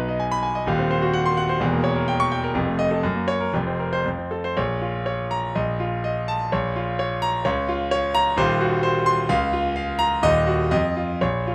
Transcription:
grand piano
Already playing: B1 D#4 B4
0.09 D#5
0.20 G#5
0.31 B5
0.43 G#5
0.55 D#5
0.66 D#1 D#2
0.79 C4
0.91 C5
1.02 F#4
1.13 F#5
1.26 C6
1.37 F#5
1.49 C5
1.60 E1 E2
1.72 A#3
1.84 C#5
1.96 A#4
2.08 G5
2.20 C#6
2.32 G5
2.44 A#4
2.54 F1 F2
2.67 A3
2.79 D#5
2.91 A4
3.03 F#2
3.15 A#3
3.28 C#5
3.41 A#4
3.53 F1 F2
3.67 C4
3.79 A#4
3.93 C5
4.06 F2
4.18 C4
4.31 A4
4.44 C5
4.57 A#1 C#5
4.82 F4
5.06 C#5
5.31 A#5
5.55 A#1 D#5
5.80 F4
6.04 D#5
6.28 A5
6.52 A#1 C#5
6.76 F4
6.99 C#5
7.22 A#5
7.45 C#2 C#5
7.68 F4
7.91 C#5
8.15 A#5
8.37 D#1 D#2 C5
8.61 F#4
8.83 C5
9.06 C6
9.29 C#2 F5
9.53 F4
9.76 F5
9.99 A#5
10.22 D#1 D#2 D#5
10.47 F#4
10.71 F2 D#5
10.96 F4
11.21 A#1 C#5
11.47 F4

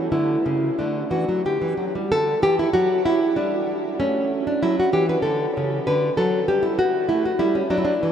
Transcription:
nylon-string guitar
0.12 D3 A3 E4
0.46 C#3
0.79 D3 A3 D4
1.11 E3 F#4
1.29 F#3
1.45 D3 G4
1.62 E3
1.77 F#3
1.95 G3
2.12 D3 A4
2.42 E3 G4
2.59 E4
2.73 F#3 F#4
3.06 E4
3.36 G3 D4
4.00 A3 C#4
4.47 D4
4.63 F#3 E4
4.80 F#4
4.93 E3 G4
5.09 B4
5.22 D3 A4
5.57 C#3
5.87 D3 B4
6.17 F#3 A4
6.48 G3 G4
6.63 E4
6.79 F#4
7.09 A3 E4
7.25 F#4
7.39 G3 E4
7.55 C#4
7.70 F#3 D4
7.78 E4
7.85 D4
8.03 E3

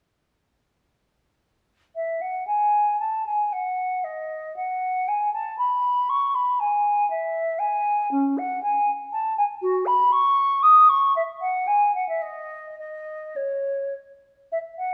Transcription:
flute
1.95 E5
2.21 F#5
2.47 G#5
3.00 A5
3.26 G#5
3.52 F#5
4.04 D#5
4.56 F#5
5.08 G#5
5.33 A5
5.58 B5
6.09 C#6
6.34 B5
6.59 G#5
7.10 E5
7.59 G#5
8.11 C#4
8.37 F#5
8.62 G#5
9.12 A5
9.37 G#5
9.62 F#4
9.86 B5
10.12 C#6
10.62 D#6
10.89 C#6
11.16 E5
11.41 F#5
11.67 G#5
11.94 F#5
12.08 E5
12.22 D#5
12.78 D#5
13.36 C#5
14.51 E5
14.78 F#5

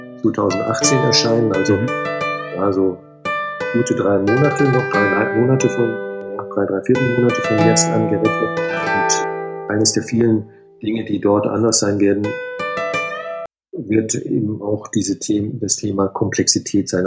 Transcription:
guzheng
Already playing: B2 B4 D5
0.50 E5
0.81 D3 D5
1.54 B4
1.88 D5
2.05 E5
2.21 D5
2.51 E5
3.25 D5
3.60 B4
4.27 G4
4.37 G4
4.44 G4
4.51 G4
4.59 G4
4.65 G4
4.73 G4
4.79 G4
4.93 G3 G4
5.60 B4
6.95 B4
7.29 D5
7.44 E5
7.58 E3 E5
8.25 D5
8.57 B4
8.64 B5
8.68 G5 A5
8.73 D5 E5
8.80 A4 B4
8.86 G4
12.24 B4
12.59 D5
12.77 E5
12.94 D5
13.24 E5

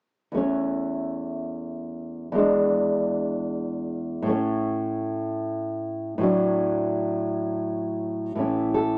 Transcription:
nylon-string guitar
0.32 E2 A3
0.37 C#4
2.32 E2 G#3
2.38 D4
4.22 A2 A3
4.29 C#4
6.18 A2 F#3
6.23 D4
8.35 A2 E3
8.40 C#4
8.74 A4

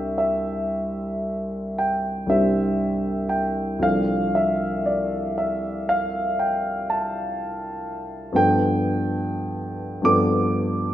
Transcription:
grand piano
Already playing: C2 G3 D4 G4 C5 E5 G5
0.18 E5
1.78 G5
2.26 C2 G3 D4 G4 E5
2.30 C5
3.29 G5
3.79 C2 F3 D4 A4 F5
4.35 E5
4.86 D5
5.38 E5
5.89 F5
6.39 G5
6.90 A5
8.32 G2 F3 B3 D4 A4 G5
10.02 G2 F3 B3 D4 A4 D6

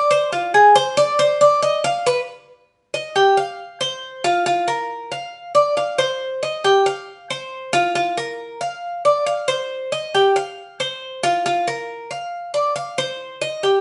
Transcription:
cuban tres
0.11 C5
0.32 F4
0.54 G#4
0.75 C5
0.97 D5
1.19 C5
1.41 D5
1.62 D#5
1.84 F5
2.06 B4
2.94 D#5
3.16 G4
3.37 F5
3.81 C5
4.24 F4
4.46 F4
4.68 A#4
5.12 F5
5.55 D5
5.77 F5
5.98 C5
6.43 D#5
6.64 G4
6.86 F5
7.30 C5
7.73 F4
7.95 F4
8.17 A#4
8.61 F5
9.05 D5
9.26 F5
9.48 C5
9.92 D#5
10.15 G4
10.36 F5
10.80 C5
11.23 F4
11.46 F4
11.68 A#4
12.11 F5
12.54 D5
12.76 F5
12.98 C5
13.42 D#5
13.63 G4

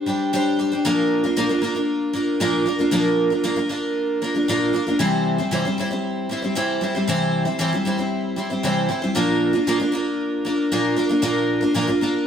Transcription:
twelve-string acoustic guitar
0.06 G3 D4 G4 C5
0.33 G3 D4 G4 C5
0.59 G3 D4 G4 C5
0.72 D4 G4 C5
0.85 A#2 F3 A#3 D4 F4 A#4
1.24 A#3 D4 F4 A#4
1.37 A#2 F3 A#3 D4 F4 A#4
1.49 A#3 D4 F4 A#4
1.62 A#3 D4 F4 A#4
1.75 A#3 D4 F4 A#4
2.13 A#3 D4 F4 A#4
2.40 A#2 F3 A#3 D4 F4 A#4
2.66 A#3 D4 F4 A#4
2.79 A#3 D4 F4 A#4
2.91 A#2 F3 A#3 D4 F4 A#4
3.30 A#3 D4 F4 A#4
3.44 A#2 F3 A#3 D4 F4 A#4
3.56 A#3 D4 F4 A#4
3.69 A#3 D4 F4 A#4
4.22 A#3 D4 F4 A#4
4.35 A#3 D4 F4 A#4
4.48 A#2 F3 A#3 D4 F4 A#4
4.73 A#3 D4 F4 A#4
4.87 A#3 D4 F4 A#4
4.99 C3 E3 G3 C4 E4 C5
5.38 G3 C4 E4 C5
5.51 C3 E3 G3 C4 E4 C5
5.65 G3 C4 E4 C5
5.78 G3 C4 E4 C5
5.91 G3 C4 E4 C5
6.29 G3 C4 E4 C5
6.42 G3 C4 E4 C5
6.55 C3 E3 G3 C4 E4 C5
6.81 G3 C4 E4 C5
6.95 G3 C4 E4 C5
7.08 C3 E3 G3 C4 E4 C5
7.45 G3 C4 E4 C5
7.59 C3 E3 G3 C4 E4 C5
7.73 G3 C4 E4 C5
7.85 G3 C4 E4 C5
7.98 G3 C4 E4 C5
8.36 G3 C4 E4 C5
8.50 G3 C4 E4 C5
8.63 C3 E3 G3 C4 E4 C5
8.89 G3 C4 E4 C5
9.02 G3 C4 E4 C5
9.15 A#2 F3 A#3 D4 F4 A#4
9.53 A#3 D4 F4 A#4
9.67 A#2 F3 A#3 D4 F4 A#4
9.80 A#3 D4 F4 A#4
9.92 A#3 D4 F4 A#4
10.45 A#3 D4 F4 A#4
10.72 A#2 F3 A#3 D4 F4 A#4
10.96 A#3 D4 F4 A#4
11.09 A#3 D4 F4 A#4
11.22 A#2 F3 A#3 D4 F4 A#4
11.61 A#3 D4 F4 A#4
11.74 A#2 F3 A#3 D4 F4 A#4
11.87 A#3 D4 F4 A#4
12.01 A#3 D4 F4 A#4

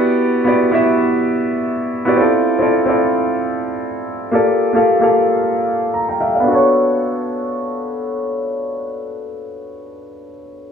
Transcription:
grand piano
Already playing: B3 E4 F#4 G4 D5
0.44 B3 E4 F#4 G4 D5
0.71 B3 E4 F#4 G4 E5
2.05 B3 E4 F#4 G4 D5
2.17 C4 E4 F4 A4 D5
2.59 C4 E4 F4 A4 D5
2.86 C4 E4 F4 A4 D5
4.31 A#3 F4 G4 A4 D5
4.73 A#3 F4 G4 A4 F5
5.00 A#3 F4 G4 A4 F5
5.94 A#5
6.09 G5 A#5
6.21 E5 F5 G5
6.35 D5 F5
6.40 B3 D4
6.47 F#4 A4
6.55 C#5

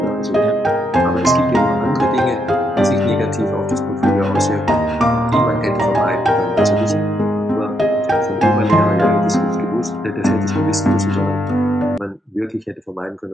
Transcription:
felt piano
Already playing: C3 G#3 C4 D#4 G#4 C5 D#5
0.03 G#3
0.34 G#4 D#5
0.65 A#4 G5
0.94 F2 C5 G#5
1.24 C3 D#5 C6
1.54 G#3 F5 A#5
1.85 C4
2.00 C5 G#5
2.18 C5 G5
2.48 G#4 F5
2.77 G2 G4 D5
3.09 D3
3.41 G3
3.71 C4
4.03 G2 B4 G5
4.34 D3 C5 G#5
4.68 D#2 D#5 A#5
5.00 A#2 F5 D6
5.32 D#3 D#5 C6
5.65 G3
5.80 D5 A#5
5.95 D#5 G#5
6.26 A#4 G5
6.57 G#2 G#4 D#5
6.90 D#3
7.19 G#3
7.49 C4
7.80 G#4 D#5
8.09 A#4 G5
8.41 G#2 C5 G#5
8.70 F3 D#5 C6
8.99 G#4 F5
9.04 G#3
9.34 C4
10.24 G2
10.55 D#3
10.86 G2
11.17 D3
11.50 B3
11.81 D4

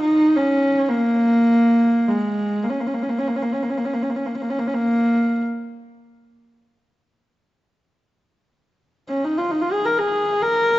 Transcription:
horsehead fiddle
0.01 D#4
0.36 C#4
0.89 A#3
2.08 G#3
2.64 A#3
2.70 C#4
2.80 A#3
2.87 C#4
2.94 A#3
3.03 C#4
3.09 A#3
3.19 C#4
3.28 A#3
3.36 C#4
3.43 A#3
3.53 C#4
3.63 A#3
3.70 C#4
3.78 A#3
3.85 C#4
3.94 A#3
4.02 C#4
4.10 A#3
4.16 C#4
4.26 A#3
4.35 C#4
4.42 A#3
4.50 C#4
4.59 A#3
4.67 C#4
4.74 A#3
9.08 C#4
9.24 D#4
9.38 F4
9.51 D#4
9.61 F4
9.72 G#4
9.85 A#4
9.98 G#4
10.42 A#4

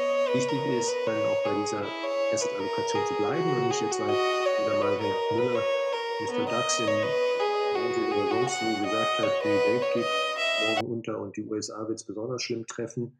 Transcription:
violin
Already playing: C#5
0.28 B4
0.49 A#4
0.88 B4
1.07 C#5
1.45 G#4
1.83 E4
2.03 C#5
2.41 B4
2.59 A#4
2.95 G#4
3.33 F#4
3.70 G#4
3.91 F#4
4.09 F#4 D#5
4.45 C#5
4.82 B4
5.01 A#4
5.38 B4
5.55 C#5
5.92 A#4
6.31 B3
6.48 D#5
6.87 C#5
7.03 B4
7.40 G#4
7.75 F#4
8.11 G#4
8.31 F#4
8.49 F#5
8.86 D#5
9.23 C#5
9.42 B4
9.82 C#5
9.99 D#5
10.38 E5
10.77 C#5 F#5

